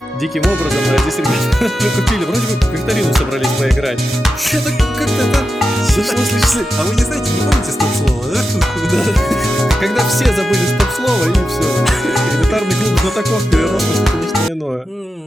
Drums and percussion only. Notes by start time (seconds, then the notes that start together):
0.43 kick, closed hi-hat, crash, shaker
0.58 closed hi-hat, shaker
0.70 open hi-hat, shaker
0.85 closed hi-hat, shaker
0.98 kick, clap, closed hi-hat, shaker
1.12 closed hi-hat, shaker
1.24 open hi-hat, high woodblock, shaker
1.40 closed hi-hat, shaker
1.52 kick, closed hi-hat, shaker
1.67 closed hi-hat, shaker
1.80 open hi-hat, shaker
1.94 closed hi-hat, shaker
2.07 kick, clap, closed hi-hat, shaker
2.21 closed hi-hat, shaker
2.35 open hi-hat, shaker
2.49 closed hi-hat, shaker
2.62 kick, closed hi-hat, shaker
2.76 closed hi-hat, shaker
2.90 open hi-hat, shaker
3.03 closed hi-hat, shaker
3.16 kick, clap, closed hi-hat, shaker
3.31 closed hi-hat, shaker
3.43 open hi-hat, high woodblock, shaker
3.57 closed hi-hat, shaker
3.71 kick, closed hi-hat, shaker
3.85 closed hi-hat, shaker
3.98 open hi-hat, shaker
4.13 closed hi-hat, shaker
4.25 kick, clap, closed hi-hat, shaker
4.40 closed hi-hat, shaker
4.52 open hi-hat, shaker
4.66 closed hi-hat, shaker
4.80 kick, closed hi-hat, shaker
4.94 closed hi-hat, shaker
5.07 open hi-hat, shaker
5.21 closed hi-hat, shaker
5.34 kick, clap, closed hi-hat, shaker
5.49 closed hi-hat, shaker
5.61 open hi-hat, high woodblock, shaker
5.76 closed hi-hat, shaker
5.89 kick, closed hi-hat, shaker
6.04 closed hi-hat, shaker
6.16 open hi-hat, shaker
6.31 closed hi-hat, shaker
6.43 kick, clap, closed hi-hat, shaker
6.58 closed hi-hat, shaker
6.71 open hi-hat, shaker
6.86 closed hi-hat, shaker
6.98 kick, closed hi-hat, shaker
7.13 closed hi-hat, shaker
7.25 open hi-hat, shaker
7.40 closed hi-hat, shaker
7.52 kick, clap, closed hi-hat, shaker
7.67 closed hi-hat, shaker
7.80 open hi-hat, high woodblock, shaker
7.94 closed hi-hat, shaker
8.07 kick, closed hi-hat, shaker
8.22 closed hi-hat, shaker
8.35 open hi-hat, shaker
8.49 closed hi-hat, shaker
8.61 kick, clap, closed hi-hat, shaker
8.77 closed hi-hat, shaker
8.89 open hi-hat, shaker
9.04 closed hi-hat, shaker
9.16 kick, closed hi-hat, shaker
9.31 closed hi-hat, shaker
9.44 open hi-hat, shaker
9.58 closed hi-hat, shaker
9.71 kick, clap, closed hi-hat, shaker
9.86 closed hi-hat, shaker
9.99 open hi-hat, high woodblock, shaker
10.13 closed hi-hat, shaker
10.25 kick, closed hi-hat, shaker
10.40 closed hi-hat, shaker
10.53 open hi-hat, shaker
10.67 closed hi-hat, shaker
10.80 kick, clap, closed hi-hat, shaker
10.94 closed hi-hat, shaker
11.07 open hi-hat, shaker
11.22 closed hi-hat, shaker
11.34 kick, closed hi-hat, shaker
11.49 closed hi-hat, shaker
11.61 open hi-hat, shaker
11.76 closed hi-hat, shaker
11.88 kick, clap, closed hi-hat, shaker
12.02 closed hi-hat, shaker
12.15 open hi-hat, high woodblock, shaker
12.30 closed hi-hat, shaker
12.43 kick, closed hi-hat, shaker
12.58 closed hi-hat, shaker
12.70 open hi-hat, shaker
12.85 closed hi-hat, shaker
12.97 kick, clap, closed hi-hat, shaker
13.12 closed hi-hat, shaker
13.25 open hi-hat, shaker
13.39 closed hi-hat, shaker
13.52 kick, closed hi-hat, shaker
13.66 closed hi-hat, shaker
13.79 open hi-hat, shaker
13.94 closed hi-hat, shaker
14.07 kick, clap, closed hi-hat, shaker
14.22 closed hi-hat, shaker
14.35 open hi-hat, high woodblock, shaker